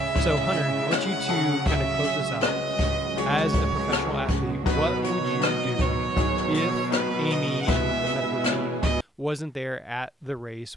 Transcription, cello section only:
0, 0, Header, 1, 2, 480
1, 0, Start_track
1, 0, Tempo, 754717
1, 1057, Time_signature, 4, 2, 24, 8
1, 5728, End_track
2, 0, Start_track
2, 0, Title_t, "Cello section"
2, 0, Program_c, 0, 48
2, 0, Note_on_c, 0, 49, 76
2, 84, Note_off_c, 0, 49, 0
2, 99, Note_on_c, 0, 49, 85
2, 792, Note_off_c, 0, 49, 0
2, 819, Note_on_c, 0, 49, 80
2, 1392, Note_off_c, 0, 49, 0
2, 1419, Note_on_c, 0, 37, 70
2, 1752, Note_off_c, 0, 37, 0
2, 1774, Note_on_c, 0, 37, 77
2, 1997, Note_off_c, 0, 37, 0
2, 2012, Note_on_c, 0, 37, 96
2, 2938, Note_off_c, 0, 37, 0
2, 2966, Note_on_c, 0, 47, 94
2, 3298, Note_off_c, 0, 47, 0
2, 3322, Note_on_c, 0, 47, 80
2, 3657, Note_off_c, 0, 47, 0
2, 3685, Note_on_c, 0, 47, 89
2, 3907, Note_off_c, 0, 47, 0
2, 3921, Note_on_c, 0, 47, 94
2, 4860, Note_off_c, 0, 47, 0
2, 4884, Note_on_c, 0, 47, 80
2, 5223, Note_off_c, 0, 47, 0
2, 5250, Note_on_c, 0, 47, 80
2, 5589, Note_off_c, 0, 47, 0
2, 5616, Note_on_c, 0, 47, 73
2, 5728, Note_off_c, 0, 47, 0
2, 5728, End_track
0, 0, End_of_file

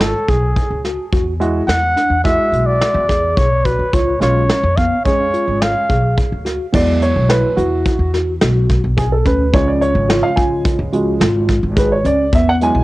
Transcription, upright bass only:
0, 0, Header, 1, 2, 480
1, 0, Start_track
1, 0, Tempo, 560224
1, 966, Time_signature, 5, 2, 24, 8
1, 10994, End_track
2, 0, Start_track
2, 0, Title_t, "Upright bass"
2, 0, Program_c, 0, 32
2, 0, Note_on_c, 0, 32, 83
2, 93, Note_off_c, 0, 32, 0
2, 243, Note_on_c, 0, 35, 76
2, 457, Note_off_c, 0, 35, 0
2, 604, Note_on_c, 0, 37, 73
2, 818, Note_off_c, 0, 37, 0
2, 964, Note_on_c, 0, 40, 79
2, 1392, Note_off_c, 0, 40, 0
2, 1440, Note_on_c, 0, 40, 90
2, 1656, Note_off_c, 0, 40, 0
2, 1799, Note_on_c, 0, 40, 74
2, 2016, Note_off_c, 0, 40, 0
2, 2161, Note_on_c, 0, 35, 82
2, 2377, Note_off_c, 0, 35, 0
2, 2521, Note_on_c, 0, 40, 91
2, 2844, Note_off_c, 0, 40, 0
2, 2890, Note_on_c, 0, 35, 87
2, 3209, Note_off_c, 0, 35, 0
2, 3248, Note_on_c, 0, 40, 69
2, 3356, Note_off_c, 0, 40, 0
2, 3369, Note_on_c, 0, 37, 80
2, 3583, Note_off_c, 0, 37, 0
2, 3608, Note_on_c, 0, 35, 80
2, 3822, Note_off_c, 0, 35, 0
2, 3970, Note_on_c, 0, 41, 92
2, 4184, Note_off_c, 0, 41, 0
2, 4329, Note_on_c, 0, 41, 74
2, 4543, Note_off_c, 0, 41, 0
2, 4693, Note_on_c, 0, 32, 85
2, 4905, Note_off_c, 0, 32, 0
2, 5052, Note_on_c, 0, 35, 75
2, 5265, Note_off_c, 0, 35, 0
2, 5416, Note_on_c, 0, 38, 71
2, 5627, Note_off_c, 0, 38, 0
2, 5773, Note_on_c, 0, 40, 82
2, 6092, Note_off_c, 0, 40, 0
2, 6135, Note_on_c, 0, 35, 82
2, 6346, Note_off_c, 0, 35, 0
2, 6488, Note_on_c, 0, 40, 86
2, 6703, Note_off_c, 0, 40, 0
2, 6845, Note_on_c, 0, 40, 74
2, 7167, Note_off_c, 0, 40, 0
2, 7212, Note_on_c, 0, 35, 90
2, 7531, Note_off_c, 0, 35, 0
2, 7572, Note_on_c, 0, 35, 81
2, 7891, Note_off_c, 0, 35, 0
2, 7930, Note_on_c, 0, 38, 92
2, 8143, Note_off_c, 0, 38, 0
2, 8170, Note_on_c, 0, 37, 88
2, 8489, Note_off_c, 0, 37, 0
2, 8525, Note_on_c, 0, 32, 95
2, 8740, Note_off_c, 0, 32, 0
2, 8887, Note_on_c, 0, 37, 85
2, 9100, Note_off_c, 0, 37, 0
2, 9244, Note_on_c, 0, 37, 85
2, 9564, Note_off_c, 0, 37, 0
2, 9601, Note_on_c, 0, 32, 87
2, 9922, Note_off_c, 0, 32, 0
2, 9965, Note_on_c, 0, 32, 84
2, 10284, Note_off_c, 0, 32, 0
2, 10321, Note_on_c, 0, 37, 80
2, 10535, Note_off_c, 0, 37, 0
2, 10560, Note_on_c, 0, 40, 90
2, 10880, Note_off_c, 0, 40, 0
2, 10920, Note_on_c, 0, 35, 97
2, 10994, Note_off_c, 0, 35, 0
2, 10994, End_track
0, 0, End_of_file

